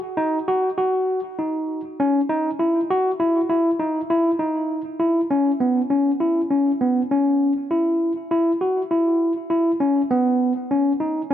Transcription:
0.17 0.38 D#4 medium
0.48 0.69 F#4 medium
0.78 1.19 F#4 medium
1.39 1.80 D#4 medium
2.00 2.20 C#4 medium
2.29 2.50 D#4 medium
2.59 2.80 E4 medium
2.90 3.11 F#4 medium
3.20 3.40 E4 medium
3.50 3.70 E4 medium
3.80 4.00 D#4 medium
4.10 4.30 E4 medium
4.39 4.81 D#4 medium
5.00 5.20 E4 medium
5.31 5.51 C#4 medium
5.60 5.81 B3 medium
5.90 6.10 C#4 medium
6.20 6.41 E4 medium
6.51 6.71 C#4 medium
6.81 7.01 B3 medium
7.11 7.52 C#4 medium
7.71 8.12 E4 medium
8.31 8.51 E4 medium
8.61 8.81 F#4 medium
8.91 9.32 E4 medium
9.50 9.71 E4 medium
9.80 10.01 C#4 medium
10.11 10.52 B3 medium
10.71 10.91 C#4 medium
11.00 11.21 D#4 medium

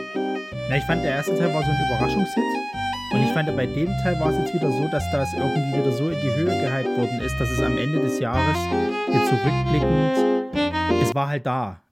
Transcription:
0.00 0.17 D#5 medium
0.14 0.33 G3 medium
0.14 0.33 C4 soft
0.14 0.33 D#4 soft
0.14 0.33 G4 medium
0.14 0.37 G5 medium
0.35 0.52 D#5 medium
0.52 1.00 B1 medium
0.52 0.73 D5 medium
0.72 0.93 G5 medium
0.88 1.07 G3 medium
0.88 1.07 B3 soft
0.88 1.08 D4 soft
0.88 1.08 G4 medium
0.88 1.11 F5 medium
1.09 1.29 D#5 medium
1.26 1.45 G3 medium
1.26 1.45 B3 medium
1.26 1.45 D4 soft
1.26 1.45 G4 medium
1.26 1.47 D5 medium
1.46 1.63 F5 medium
1.62 2.11 C2 medium
1.62 2.01 G5 loud
2.00 2.19 A#3 soft
2.00 2.19 C4 soft
2.00 2.19 D#4 soft
2.00 2.19 G4 medium
2.00 2.20 G#5 medium
2.19 2.38 G5 medium
2.36 2.55 A#3 medium
2.36 2.56 C4 soft
2.36 2.56 D#4 soft
2.36 2.56 G4 soft
2.36 2.56 A#5 medium
2.55 2.73 G#5 medium
2.74 3.22 G1 medium
2.74 2.94 G5 medium
2.93 3.12 B5 medium
3.10 3.30 G3 medium
3.10 3.30 B3 soft
3.10 3.30 D4 soft
3.10 3.30 G4 medium
3.10 3.31 G#5 medium
3.30 3.49 G5 medium
3.47 3.66 G1 medium
3.47 3.67 G3 soft
3.47 3.68 B3 soft
3.47 3.68 D4 soft
3.47 3.68 G4 soft
3.47 3.86 D5 medium
3.68 3.85 B1 medium
3.86 4.35 C2 medium
3.86 4.27 F5 medium
4.24 4.43 G3 medium
4.24 4.43 C4 soft
4.24 4.43 D#4 soft
4.24 4.43 G4 medium
4.24 4.47 G5 medium
4.45 4.64 F5 medium
4.61 4.80 G3 medium
4.61 4.80 C4 soft
4.61 4.80 D#4 soft
4.61 4.80 G4 medium
4.61 4.84 G#5 medium
4.82 5.02 G5 medium
4.98 5.46 F2 medium
4.98 5.18 F5 medium
5.20 5.39 G#5 medium
5.36 5.54 G#3 soft
5.36 5.54 C4 soft
5.36 5.54 F4 soft
5.36 5.54 G#4 medium
5.36 5.57 G5 medium
5.56 5.76 F5 medium
5.72 5.91 G#3 soft
5.72 5.91 C4 soft
5.72 5.91 F4 soft
5.72 5.91 G#4 medium
5.72 6.10 D5 medium
6.09 6.57 G2 medium
6.09 6.44 D5 medium
6.46 6.65 B3 soft
6.46 6.65 D4 soft
6.46 6.65 F4 soft
6.46 6.65 G4 medium
6.46 6.69 F5 medium
6.67 6.87 D#5 medium
6.83 7.02 B3 medium
6.83 7.02 D4 soft
6.83 7.02 F4 soft
6.83 7.02 G4 medium
6.83 7.04 G5 medium
7.02 7.20 F5 medium
7.20 7.69 C2 medium
7.20 8.12 D#5 medium
7.57 7.77 C4 medium
7.57 7.77 D4 soft
7.57 7.77 D#4 medium
7.57 7.77 G4 medium
7.95 8.15 C4 medium
7.95 8.15 D4 medium
7.95 8.15 D#4 medium
7.95 8.15 G4 medium
8.33 8.82 F2 medium
8.33 8.56 D#4 loud
8.55 8.74 F4 medium
8.71 8.90 G#3 medium
8.71 8.90 C4 soft
8.71 8.90 F4 soft
8.71 8.90 G4 medium
8.71 8.90 G#4 medium
8.91 9.07 G#4 medium
9.07 9.26 G#3 medium
9.07 9.26 C4 medium
9.07 9.26 F4 medium
9.07 9.26 G#4 medium
9.07 9.28 G#4 loud
9.27 9.49 G4 medium
9.44 9.91 C2 loud
9.44 9.64 F4 loud
9.65 9.84 F4 medium
9.80 9.99 G#3 medium
9.80 9.99 C4 soft
9.80 10.36 C4 loud
9.80 9.99 F4 medium
9.80 9.99 G#4 medium
10.16 10.35 G#3 medium
10.16 10.35 C4 medium
10.16 10.35 F4 medium
10.16 10.35 G#4 medium
10.53 11.00 F2 loud
10.53 10.71 D4 loud
10.73 10.92 D#4 medium
10.89 11.07 G3 medium
10.89 11.07 A#3 medium
10.89 11.07 D4 medium
10.89 11.08 F4 medium
10.89 11.08 F4 loud

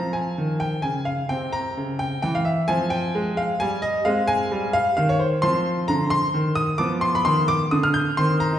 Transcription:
0.00 0.29 F3 medium
0.00 1.27 C4 soft
0.00 0.15 A#5 medium
0.13 0.61 G#5 medium
0.38 0.76 D#3 medium
0.60 0.84 G5 medium
0.82 1.21 C#3 medium
0.82 1.07 G#5 medium
1.05 1.30 F5 medium
1.29 1.68 C3 medium
1.29 2.66 C4 soft
1.29 1.54 G5 loud
1.53 2.00 A#5 loud
1.77 2.14 C#3 medium
1.99 2.21 G5 loud
2.22 2.61 E3 medium
2.22 2.35 G5 loud
2.35 2.47 F5 medium
2.45 2.69 E5 medium
2.68 3.06 F3 medium
2.68 4.03 C4 medium
2.68 2.92 G#5 loud
2.90 3.38 G5 loud
3.15 3.52 G#3 medium
3.37 3.61 F5 loud
3.60 3.98 G3 medium
3.60 3.84 G#5 loud
3.82 4.06 D#5 loud
4.05 4.43 G#3 medium
4.05 5.39 C4 medium
4.05 4.29 F5 loud
4.28 4.74 G#5 loud
4.52 4.89 G3 medium
4.73 4.95 F5 loud
4.97 5.34 D#3 medium
4.97 5.09 F5 loud
5.09 5.21 C#5 medium
5.20 5.43 C5 medium
5.42 5.80 F3 medium
5.42 6.75 C4 medium
5.42 5.88 C6 loud
5.88 6.25 D3 medium
5.88 6.11 A#5 loud
6.10 6.56 C6 loud
6.34 6.70 D#3 medium
6.55 6.79 D#6 loud
6.78 7.16 F3 medium
6.78 8.13 B3 medium
6.78 7.02 D6 loud
7.01 7.13 C6 loud
7.15 7.26 B5 loud
7.25 7.62 D#3 medium
7.25 7.48 C6 loud
7.48 7.71 D6 loud
7.71 8.09 D3 medium
7.71 7.83 D#6 loud
7.83 7.95 F6 loud
7.94 8.17 G6 loud
8.17 8.46 D#3 medium
8.17 8.59 C4 medium
8.17 8.41 C6 loud
8.40 8.59 A#5 loud
8.53 8.59 D#4 medium

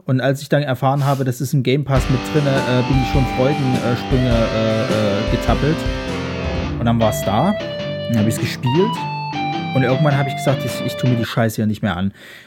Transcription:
1.95 4.28 G2 medium
1.95 2.54 G2 medium
1.95 4.30 D3 medium
1.95 kick medium
1.95 open hi-hat medium
1.99 4.33 G3 medium
2.36 open hi-hat soft
2.55 2.92 B2 medium
2.55 2.93 A5 medium
2.55 snare medium
2.55 open hi-hat medium
2.93 4.14 G5 medium
2.93 muted picked electric bass stroke soft
2.93 kick medium
2.93 open hi-hat soft
3.14 3.71 A2 medium
3.14 kick medium
3.14 open hi-hat medium
3.52 open hi-hat soft
3.73 4.29 G2 medium
3.73 snare medium
3.73 open hi-hat medium
4.11 4.89 E5 medium
4.11 kick medium
4.11 open hi-hat soft
4.31 6.63 C3 medium
4.31 4.88 C3 medium
4.31 6.64 G3 medium
4.31 6.65 C4 medium
4.31 kick medium
4.31 open hi-hat medium
4.70 open hi-hat soft
4.89 5.46 A2 medium
4.89 5.50 D5 medium
4.89 snare medium
4.89 open hi-hat medium
5.27 kick medium
5.27 open hi-hat soft
5.48 5.83 A#2 medium
5.48 6.15 C5 medium
5.48 kick loud
5.48 open hi-hat medium
5.86 muted picked electric bass stroke soft
5.86 kick medium
5.86 open hi-hat soft
6.07 6.63 F2 medium
6.07 snare soft
6.15 6.40 A#4 medium
6.44 mid tom medium
6.55 floor tom medium
6.64 6.98 G2 medium
6.64 6.98 D3 medium
7.01 7.20 G2 medium
7.01 7.20 D3 medium
7.01 7.61 E5 loud
7.23 7.56 G2 medium
7.23 7.56 E3 medium
7.60 7.78 G2 medium
7.60 7.79 E3 medium
7.60 8.34 D5 medium
7.79 8.13 G2 medium
7.79 8.14 D3 medium
8.17 8.36 G2 medium
8.17 8.36 D3 medium
8.37 8.71 G2 medium
8.37 8.72 E3 medium
8.66 8.76 A#5 medium
8.74 8.93 G2 medium
8.74 8.94 E3 medium
8.80 8.97 B5 medium
8.95 9.29 G2 medium
8.95 9.30 D3 medium
8.95 9.35 A5 medium
9.33 9.51 G2 medium
9.33 9.51 D3 medium
9.33 9.53 G5 medium
9.53 9.87 G2 medium
9.53 9.87 E3 medium
9.53 9.93 G5 medium
9.90 10.09 G2 medium
9.90 10.09 E3 medium
9.90 10.11 E5 medium
10.11 10.45 G2 medium
10.11 10.45 D3 medium
10.11 10.50 F5 medium
10.47 10.67 G2 medium
10.47 10.67 D3 medium
10.47 11.24 D5 medium
10.68 11.02 G2 medium
10.68 11.02 E3 medium
11.06 11.24 G2 medium
11.06 11.24 E3 medium

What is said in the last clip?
Und als ich dann erfahren habe, das ist im Game Pass mit drin, äh, bin ich schon Freudensprünge äh, äh, getappelt. Und dann war es da. Dann habe ich es gespielt. Und irgendwann habe ich gesagt, ich, ich tue mir die Scheiße hier nicht mehr an.